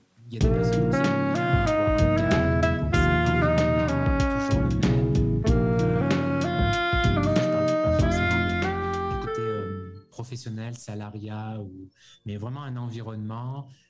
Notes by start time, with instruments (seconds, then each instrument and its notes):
0.41 fretless electric bass A#1, tine electric piano C3 F3 A#3 D#4 G4, tenor saxophone A#3, kick, closed hi-hat
0.71 tine electric piano C#3 F3 A#3 D#4 E4, closed hi-hat
0.80 tine electric piano F4
0.93 tenor saxophone C#4
1.04 snare, closed hi-hat
1.35 tenor saxophone F4, closed hi-hat
1.53 fretless electric bass G#1, kick
1.67 tenor saxophone D#4, closed hi-hat
1.87 muted fretless electric bass stroke, kick
1.98 fretless electric bass G1, tine electric piano C3 F3 A#3 D#4 A#4, kick, closed hi-hat
2.17 tenor saxophone E4, closed hi-hat
2.30 fretless electric bass E1, tine electric piano C#3 F#3 B3 E4 G#4, snare, closed hi-hat
2.63 tenor saxophone E4, closed hi-hat
2.81 fretless electric bass D2
2.93 fretless electric bass D#2, tine electric piano C3 F3 A#3 D#4 G4, tenor saxophone F4, kick, closed hi-hat
3.25 tine electric piano C3 F3 A#3 D#4 F#4, closed hi-hat
3.35 tine electric piano G4
3.42 tenor saxophone D#4
3.58 snare, closed hi-hat
3.78 snare
3.88 tenor saxophone C#4, closed hi-hat
4.06 kick
4.20 kick, closed hi-hat
4.51 fretless electric bass C2, tine electric piano A#2 F3 A#3 D#4 F4, kick, closed hi-hat
4.71 closed hi-hat
4.83 fretless electric bass B1, tine electric piano C#3 F#3 B3 E4 G#4, snare, closed hi-hat
5.15 fretless electric bass A1, kick, closed hi-hat
5.44 fretless electric bass A#1, tine electric piano C3 F3 A#3, tenor saxophone A3, kick, closed hi-hat
5.48 tenor saxophone A#3, tine electric piano D#4 G4
5.77 tine electric piano C#3 F3 A#3 D#4 F4, closed hi-hat
6.01 tenor saxophone C#4
6.11 snare, closed hi-hat
6.41 tenor saxophone F4, closed hi-hat
6.59 fretless electric bass G#1, kick
6.73 closed hi-hat
6.93 muted fretless electric bass stroke, kick
7.04 fretless electric bass G1, tine electric piano C3 F3 A#3 D#4 G4, kick, closed hi-hat
7.17 tenor saxophone D4
7.23 tenor saxophone D#4, closed hi-hat
7.36 snare, closed hi-hat
7.68 closed hi-hat
7.86 fretless electric bass E1
7.98 fretless electric bass F1, tine electric piano F3 A3 C4 D#4 G4, kick, closed hi-hat
8.02 tenor saxophone F4
8.30 tine electric piano F3 A3 C4 D#4 E4, closed hi-hat
8.38 tine electric piano F4
8.49 closed hi-hat
8.62 tenor saxophone G4, snare, closed hi-hat
8.82 snare
8.94 closed hi-hat
9.11 kick
9.27 tenor saxophone A4
9.56 tine electric piano F3 A3 C4 D#4 G4